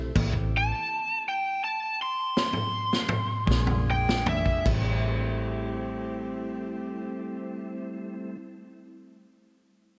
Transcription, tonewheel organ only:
Already playing: A3 C4 E4 G4
0.16 A3 C4 E4 G4
3.48 G#3 A#3 D4 F4
4.66 G3 A3 C4 E4

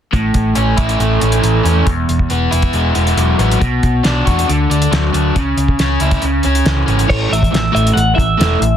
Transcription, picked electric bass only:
0.13 A1
0.35 A1
0.56 A1
0.78 A1
1.00 A1
1.22 A1
1.43 A1
1.65 E2
1.87 E1
2.09 E1
2.30 E1
2.52 E1
2.73 E1
2.96 E1
3.17 E1
3.39 A1
3.61 B1
3.83 B1
4.05 B1
4.27 E2
4.49 D2
4.70 D2
4.92 D2
5.14 D2
5.36 C#2
5.57 C#2
5.80 C#2
6.00 C#2
6.23 C#2
6.45 C#2
6.66 C#2
6.88 G#1
7.10 A1
7.31 A1
7.53 A1
7.75 A1
7.96 A1
8.18 A1
8.40 E1
8.61 A1

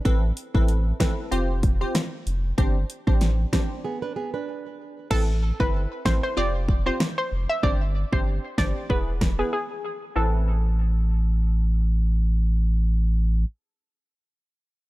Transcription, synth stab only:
0.05 C4 E4 A4 B4
0.54 C4 E4 A4 B4
1.00 C4 E4 A4 B4
1.31 C4 F4 G4 C5
1.81 C4 F4 G4 C5
2.58 C4 D4 G4 C5
3.07 C4 D4 G4 C5
3.53 C4 D4 G4 C5
5.10 C4 E4 A4 B4
5.60 C4 E4 A4 B4
6.05 C4 E4 A4 B4
6.37 C4 F4 G4 C5
6.86 C4 F4 G4 C5
7.63 C4 D4 G4 C5
8.12 C4 D4 G4 C5
8.58 C4 D4 G4 C5
8.89 B3 E4 G#4 B4
9.39 B3 E4 G#4 B4
10.16 C4 E4 A4 B4

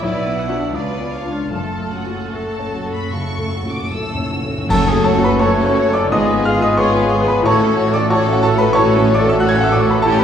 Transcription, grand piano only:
0.03 B1
0.26 B3
0.49 D4 F#4
0.73 C#2
0.98 B3
1.23 D4 F4
1.51 F#2
1.80 A3
2.06 F#4
2.34 A4
2.59 C#5
2.86 A4
3.12 C#3
3.39 A3
3.65 F#4
3.92 A4
4.17 C#5
4.44 A4
4.69 F#2 A4 A5
4.87 G#4 G#5
4.94 A3
5.04 A4 A5
5.18 F#4
5.24 B4 B5
5.39 A4 C#5 A5 C#6
5.65 C#5
5.89 A4
5.93 D5 D6
6.11 G#2 D#5 D#6
6.33 B3
6.45 F5 F6
6.56 F4
6.62 D#5 D#6
6.77 B4 C#5 C#6
6.99 F5
7.21 B4
7.28 B4 B5
7.42 A2 C#5 C#6
7.46 A5
7.65 A3
7.88 A4
7.94 D5 D6
8.10 F#4 C#5 A5 C#6
8.33 F#5
8.43 A4 A5
8.56 A4 B4 B5
8.73 A2 C#5 A5 C#6
8.97 A3
9.14 D5 D6
9.19 A4
9.29 E6
9.40 F#4 F#6
9.49 G#6
9.55 F#6
9.61 F#5 E6
9.72 D6
9.80 A4 C#6
9.90 B5
10.02 A2 A4 A5
10.19 B4 B5

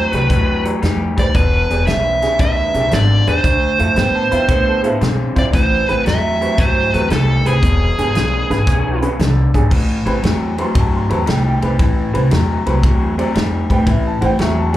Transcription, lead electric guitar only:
Already playing: C5
0.10 B4
1.19 D5
1.36 B4
1.87 E5
2.41 E5
2.94 D5
3.29 C5
5.39 D5
5.55 C5
5.90 B4
6.08 E5
6.60 C5
6.95 B4
7.13 A4
7.47 G#4

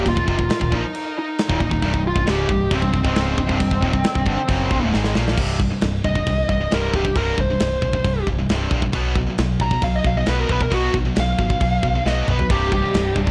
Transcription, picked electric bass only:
0.06 D#1
0.17 D#1
0.28 F1
0.39 D#1
0.51 muted picked electric bass stroke
0.61 D#1
0.72 A#1
0.85 muted picked electric bass stroke
1.50 D#1
1.61 D#1
1.71 D#1
1.82 C1
1.94 C1
2.15 C1
2.28 C#1
2.49 C1
2.71 C1
2.82 C1
2.93 C1
3.05 C#1
3.38 C1
3.49 C1
3.60 C1
3.72 C1
3.83 D#1
3.94 C1
4.06 muted picked electric bass stroke
4.16 C1
4.27 G1
4.39 muted picked electric bass stroke
4.49 F#1
4.71 C1
4.83 C#1
4.95 G#1
5.16 A#1
5.38 C1
5.83 C1
6.05 C1
6.27 C2
6.49 C1
6.73 C1
6.94 C1
7.16 C1
7.38 C1
7.60 C1
7.82 B1
8.04 C1
8.27 C1
8.50 C1
8.71 A#1
8.93 B1
9.39 B1
9.59 B1
9.82 B1
10.05 B1
10.27 B1
10.49 B1
10.71 B1
10.94 B1
11.17 B1
11.39 G#1
11.61 B1
11.83 B1
12.05 B1
12.28 B1
12.51 C1
12.95 C1
13.16 C1

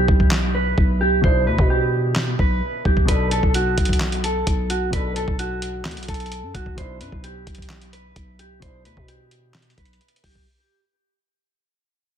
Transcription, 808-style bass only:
0.08 B1
0.78 B1
1.24 B1
1.47 D2
1.59 B2
2.39 B1
2.85 B1
3.08 B1
3.43 B1
3.78 B1
4.47 B1
4.93 B1
5.28 B1
5.85 D2
5.97 B1
6.08 B1
6.43 F#2
6.55 B1
6.78 B1
7.01 F#2
7.12 B1
7.47 B1
8.16 B1
8.62 B1
8.85 D2
8.97 B2
9.78 B1
10.24 B1

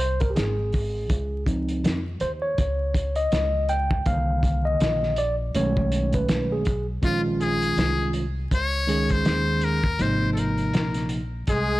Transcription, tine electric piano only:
0.00 C5
0.21 A#4
0.30 G4
0.36 G#4
1.46 F3 C4 D#4
2.21 C5
2.42 C#5
3.16 D#5
3.69 G5
4.06 D3 D#3 A#3 F5
4.65 D#5
5.18 D5
5.54 D#3 G#3 A3 C#4 C#5
6.14 B4
6.52 G#4
7.02 D#3 G#3 C#4 F4
8.87 D#3 G#3 C#4 G#4
9.98 C3 F3 A#3 D#4

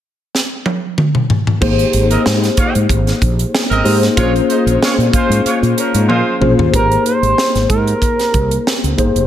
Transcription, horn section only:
2.11 C4 A#4 D#5
2.58 F4 C#5 F5
3.70 C4 A#4 D#5
4.17 G#3 F4 C#5
4.49 D#4 C5 D#5
4.82 G#3 F4 C#5
5.13 G#3 F4 C5
5.45 G#3 F4 C#5
5.77 F3 C#4 A#4
6.08 G#3 F4 C5

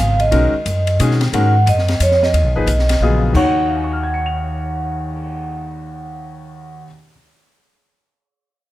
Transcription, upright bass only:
Already playing: G#1
0.32 B1
0.66 F#2
1.00 B2
1.33 G#2
1.66 F#2
2.00 F2
2.33 D#2
2.44 B1
2.56 G#1
2.66 B1
3.00 A#1
3.34 D#2

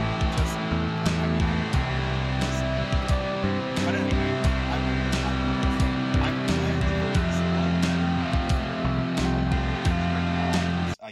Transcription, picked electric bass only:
Already playing: A1
0.72 E2
1.06 E2
1.74 C2
3.44 G2
3.78 G2
4.44 C2
6.15 G2
6.49 E2
7.15 F2
8.85 C2
9.19 C2
9.86 F2

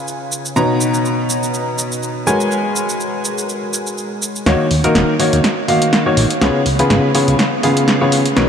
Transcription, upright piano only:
Already playing: C#3 F4 B4 C#5 G#5
0.56 B2 D#4 B4 C#5 A#5
2.27 G#3 F#4 A#4 B4 C#5 G#5
4.46 D#3 A#3 D#4 F#4 C#5
4.84 D#3 A#3 D#4 F#4 A#4
5.19 D#3 A#3 D#4 F#4 C#5
5.68 D#3 A#3 D#4 F#4 F5
6.06 D#3 A#3 D#4 F#4 C#5
6.41 C#3 B3 F4 G#4 C#5
6.79 C#3 B3 F4 G#4 B4
7.15 C#3 B3 F4 G#4 C#5
7.63 C#3 B3 F4 G#4 F5
8.01 C#3 B3 F4 G#4 C#5
8.37 B2 B3 D#4 A#4 C#5

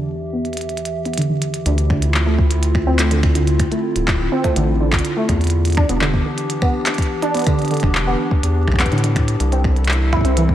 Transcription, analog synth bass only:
1.66 D2
3.96 D1
4.56 A1
5.29 E2
5.89 E1
7.83 E1
8.43 E2
8.68 B1
8.92 A2
9.40 C2

